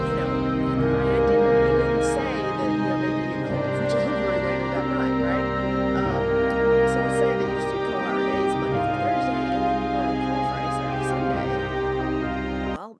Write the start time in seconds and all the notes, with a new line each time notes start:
Already playing: C2 C3 D#3 A#3 C4 D#4 A#4 C5 D#5 G5
0.33 D#4 C5
0.60 C3
0.65 C4
0.69 D#4
0.74 C2 A#3 G#4 A#4 C5
0.78 A#4 G#5
1.23 G#3 C5
1.70 D#4 C5
2.17 D#4 C5 D#5
2.62 G#3 C5
3.06 D#4 C5
3.31 C3
3.36 D4
3.40 G4
3.45 C2 G3 D4 A#4 D5 G5 A#5
3.49 C2 C3 D5
3.92 A#3 D5
4.35 G4 D5
4.75 C4 G4 A#4 C5 D5
5.19 A#3 D5
5.62 G4 D5
5.88 C3
5.92 D#4
5.97 G4
6.01 C2 A#3 D#4 A#4
6.06 A#3 D#5
6.51 A#3 D#5
6.97 G4 D#5
7.41 G4 D#5 G5
7.87 A#3 D#5
8.30 G4 D#5
8.54 C3
8.58 D#4
8.63 G#4
8.67 F4 C5
8.71 C2 C3 G#3 F4 C5 F5 G#5
9.15 C4 D#5
9.57 G#4 D#5
9.99 G#4 D#5 G#5
10.45 C4 D#5
10.88 G4 G#4 D#5 G5
11.11 F4 F5
11.15 C3
11.20 D#4
11.24 G4
11.29 G3 D#4 G4 A#4
11.33 C2 G4 D#5 G5 A#5
11.78 C4 D#5
11.99 D#4 D#5
12.21 F4 G4 D#5 F5
12.66 D#4 G4 D#5